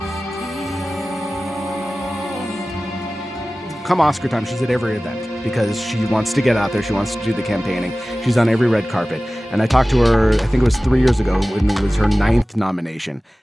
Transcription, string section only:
0.00 4.14 G3 medium
0.00 4.14 D4 medium
0.00 1.40 G4 medium
1.43 4.16 F4 medium
4.18 9.66 A#3 medium
4.18 9.66 F4 medium
4.18 9.66 C5 medium
9.70 12.42 G3 medium
9.70 12.42 D4 medium
9.70 12.42 G4 medium

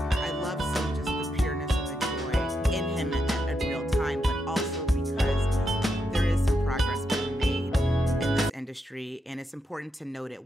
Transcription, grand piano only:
0.00 2.29 A3 medium
0.00 2.30 D4 medium
0.00 2.30 F#4 medium
0.00 2.31 D5 medium
2.32 4.83 B3 medium
2.32 4.84 E4 medium
2.32 4.85 G#4 medium
2.36 4.86 C#5 medium
5.17 7.69 A3 medium
5.17 7.70 F#4 medium
5.17 7.70 G#4 medium
5.21 5.27 B4 medium
5.28 7.74 C#5 medium
7.72 8.50 B3 medium
7.72 8.50 E4 medium
7.72 8.50 G#4 medium
7.76 8.50 C#5 medium

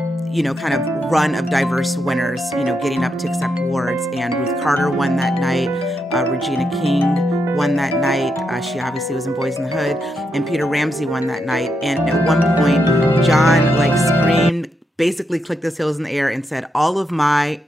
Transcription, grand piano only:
0.72 0.91 D4 medium
0.87 1.06 E4 medium
1.02 1.22 D4 soft
1.32 1.51 F4 soft
2.07 2.27 C5 medium
2.53 2.72 C#4 medium
2.67 2.87 F4 medium
2.82 3.02 C#4 medium
3.12 3.32 F4 medium
3.88 4.07 C5 medium
4.32 4.51 C#4 medium
4.47 4.66 F4 medium
4.62 4.81 C#4 medium
4.92 5.11 F4 medium
5.52 5.71 F4 medium
5.67 5.86 B4 medium
6.12 6.31 E4 medium
6.27 6.47 F4 medium
6.42 6.61 E4 medium
6.71 6.91 F4 medium
7.32 7.51 F4 medium
7.47 7.67 B4 medium
7.92 8.11 E4 medium
8.06 8.26 F4 medium
8.22 8.41 E4 medium
8.51 8.71 F#4 soft
9.12 9.31 F#4 soft
9.27 9.47 B4 medium
9.72 9.92 D#4 medium
9.87 10.07 F#4 medium
10.02 10.22 D#4 soft
10.32 10.52 G4 soft
10.92 11.12 G4 soft
11.07 11.27 A#4 soft
11.52 11.72 E4 medium
11.67 11.87 G4 soft
11.82 12.02 E4 soft
11.98 12.17 D4 medium
12.12 12.32 F4 medium
12.27 12.47 E4 medium
12.42 12.61 G4 medium
12.57 12.76 D4 medium
12.72 12.92 C4 medium
12.87 13.07 E4 medium
13.01 13.21 G4 medium
13.17 13.36 F4 medium
13.47 13.66 D4 medium
13.62 13.81 E4 medium
13.77 13.96 D4 medium
13.92 14.11 F4 medium
14.07 14.26 E4 medium
14.22 14.41 G4 medium
14.37 14.49 D4 medium

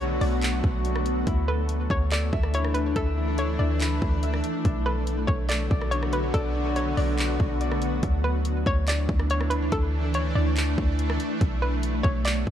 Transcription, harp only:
1.27 2.53 E4 medium
1.48 2.11 A4 medium
2.11 3.38 A4 medium
2.33 2.95 E5 loud
2.54 3.17 E4 medium
2.96 3.59 E5 loud
3.17 3.80 E4 medium
3.38 4.86 A4 medium
3.59 4.23 E5 medium
3.81 6.42 E4 medium
4.23 5.96 E5 medium
4.65 5.91 D4 loud
4.86 5.49 A4 medium
5.49 6.76 A4 loud
5.70 6.33 D5 medium
5.92 6.55 D4 medium
6.34 6.97 D5 loud
6.55 7.18 D4 medium
6.77 8.96 A4 medium
6.97 7.60 D5 medium
7.18 9.98 D4 medium
7.61 9.45 D5 medium

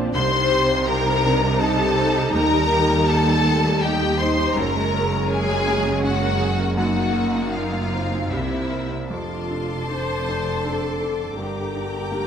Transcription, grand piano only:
0.00 0.10 A#1 medium
0.00 0.17 C4 medium
0.00 0.16 D4 medium
0.00 0.17 C5 medium
0.14 2.30 C2 medium
0.32 0.61 C4 medium
0.51 0.80 G4 medium
0.69 0.98 C4 medium
0.87 1.17 G4 medium
1.05 1.35 C4 medium
1.24 1.42 D4 medium
1.42 1.72 C4 medium
1.61 1.90 D#4 medium
1.79 2.08 G4 medium
1.98 2.27 C5 medium
2.17 2.35 G4 medium
2.34 4.52 D#2 medium
2.53 2.82 G3 medium
2.72 3.01 G4 medium
2.90 3.19 G3 medium
3.09 3.38 G4 medium
3.27 3.57 G3 medium
3.46 3.64 A3 medium
3.64 3.94 G3 medium
3.85 4.13 D#4 medium
4.02 4.31 G4 medium
4.21 4.50 D#4 medium
4.39 4.57 G4 medium
4.57 6.75 F#2 medium
4.76 5.05 G#3 medium
4.94 5.23 A#4 medium
5.11 5.41 G#3 medium
5.30 5.59 A#4 medium
5.49 5.78 G#3 medium
5.68 5.86 A#3 medium
5.86 6.15 G#3 medium
6.04 6.34 C#4 medium
6.22 6.52 A#4 medium
6.40 6.70 G#4 medium
6.59 6.78 A#4 medium
6.78 8.28 F#2 medium
6.97 7.28 A#3 medium
7.16 7.47 A#4 medium
7.35 7.67 A#3 soft
7.55 7.86 A#4 medium
7.73 8.05 A#3 medium
7.93 8.13 C4 soft
8.12 8.32 A#3 soft
8.31 9.08 C2 medium
8.50 8.83 C4 soft
8.70 9.03 A#4 soft
8.91 9.11 C4 soft
9.10 9.49 F2 soft
9.50 9.86 D4 soft
9.50 9.86 A4 soft
9.89 10.24 C4 soft
9.89 10.24 D4 soft
9.89 10.25 A4 soft
10.28 10.62 D4 soft
10.28 10.62 A4 soft
10.64 10.98 C4 soft
10.64 10.98 D4 soft
10.64 10.98 A4 soft
11.01 11.34 D4 soft
11.01 11.34 A4 soft
11.38 11.73 G2 soft
11.75 12.08 D4 soft
11.75 12.08 G4 soft
12.11 12.26 A#3 soft
12.11 12.26 D4 soft
12.11 12.26 G4 soft

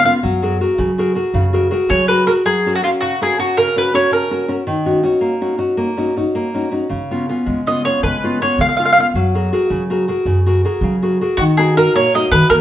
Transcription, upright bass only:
0.24 0.59 F#2 medium
0.79 1.14 F#3 medium
1.34 1.70 F#2 medium
1.90 2.26 F#3 medium
6.91 7.27 C#3 medium
7.47 7.83 C#3 medium
8.03 8.39 C#3 medium
8.59 8.95 C#3 medium
9.14 9.50 F#2 medium
9.70 10.06 F#3 medium
10.25 10.62 F#2 medium
10.81 11.18 F#3 medium
11.38 11.94 D#3 medium
11.94 12.19 A#2 loud
12.32 12.43 D#3 medium
12.50 12.61 D#3 medium

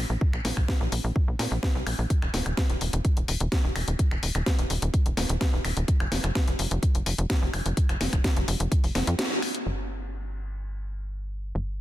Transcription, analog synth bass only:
0.10 0.18 A#1 medium
0.33 0.41 A#1 medium
0.45 0.53 A#1 loud
0.57 0.65 A#1 medium
0.81 0.88 A#1 medium
0.92 1.00 A#1 loud
1.04 1.12 A#1 medium
1.28 1.36 A#1 medium
1.39 1.48 A#2 loud
1.52 1.59 A#1 medium
1.75 1.83 C2 medium
1.87 1.95 A#1 medium
1.99 2.07 A#1 medium
2.22 2.30 D#1 medium
2.34 2.42 D#1 loud
2.46 2.54 D#1 medium
2.70 2.77 D#1 medium
2.81 2.89 D#1 loud
2.93 3.01 D#1 medium
3.17 3.25 D#1 medium
3.28 3.37 D#1 loud
3.41 3.48 D#1 medium
3.64 3.72 D#1 medium
3.76 3.84 D#1 medium
3.88 3.96 D#1 medium
4.11 4.19 D#1 medium
4.23 4.31 D#1 loud
4.35 4.43 D#1 medium
4.59 4.66 D#1 medium
4.70 4.78 D#1 loud
4.82 4.90 D#1 medium
5.06 5.14 D#1 medium
5.17 5.26 D#1 loud
5.30 5.37 D#1 medium
5.53 5.61 D#1 medium
5.65 5.73 D#1 loud
5.77 5.85 D#1 medium
6.00 6.08 F1 medium
6.12 6.20 F1 loud
6.24 6.32 F1 medium
6.48 6.55 F1 medium
6.59 6.67 F1 loud
6.71 6.79 F1 medium
6.95 7.03 F1 medium
7.06 7.15 F1 loud
7.18 7.26 F1 medium
7.42 7.50 F1 medium
7.54 7.62 F1 loud
7.66 7.74 F1 medium
7.89 7.97 F1 medium
8.01 8.09 F1 medium
8.13 8.21 F1 medium
8.37 8.44 F1 medium
8.48 8.56 F1 loud
8.60 8.68 F1 medium
8.84 8.92 F1 medium
8.95 9.03 F1 loud
9.07 9.15 F2 medium
9.66 11.53 G1 medium
11.55 11.80 G1 medium

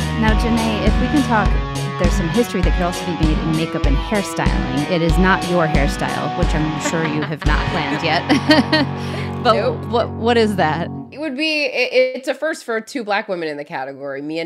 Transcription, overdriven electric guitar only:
0.00 1.45 D#3 medium
0.29 1.16 F#4 medium
0.59 1.46 F#3 medium
0.87 1.45 B3 medium
1.17 1.45 F#4 medium
1.47 1.75 C#3 medium
1.76 2.34 C#3 medium
2.05 2.33 B3 medium
2.34 2.92 F#3 medium
2.63 3.53 C#4 medium
2.93 3.53 F#3 medium
3.23 3.53 A#3 medium
3.54 3.82 E3 medium
3.83 4.14 E3 medium
4.15 4.77 E3 medium
4.46 4.78 B3 medium
4.78 6.42 D#3 medium
5.09 6.07 F#4 medium
5.42 6.42 F#3 medium
5.76 6.43 B3 medium
6.08 6.43 F#4 medium
6.41 7.15 F#2 medium
6.41 7.15 C#3 medium
6.41 7.15 F#3 medium
6.41 7.15 A#3 medium
6.45 7.15 C#4 medium
7.45 10.95 F#2 medium
7.45 10.96 C#3 medium
7.45 10.97 F#3 medium
7.45 10.98 A#3 medium
7.49 10.99 C#4 medium

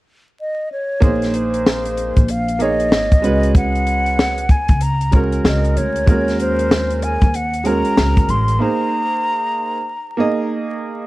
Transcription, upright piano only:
1.00 2.17 A#3 medium
1.00 2.18 D#4 medium
1.00 2.18 G#4 medium
1.00 2.19 C5 medium
2.59 3.23 A#3 medium
2.59 3.23 D#4 medium
2.59 3.24 G#4 medium
2.59 3.24 C#5 medium
3.22 4.38 G#3 medium
3.22 4.39 C#4 medium
3.22 4.39 F#4 medium
3.22 4.40 B4 medium
5.11 5.99 G#3 medium
5.11 5.99 C#4 medium
5.11 6.00 F#4 medium
5.11 6.00 A#4 medium
6.06 7.22 G#3 medium
6.06 7.23 C#4 medium
6.06 7.23 F#4 medium
6.06 7.24 A#4 medium
7.64 8.51 G#3 medium
7.64 8.52 C#4 medium
7.64 8.52 F#4 medium
7.64 8.53 A#4 medium
8.59 9.75 A#3 medium
8.59 9.76 D#4 medium
8.59 9.76 G#4 medium
8.59 9.77 C5 medium
10.17 11.04 A#3 medium
10.17 11.05 D#4 medium
10.17 11.05 G#4 medium
10.17 11.06 D#5 medium

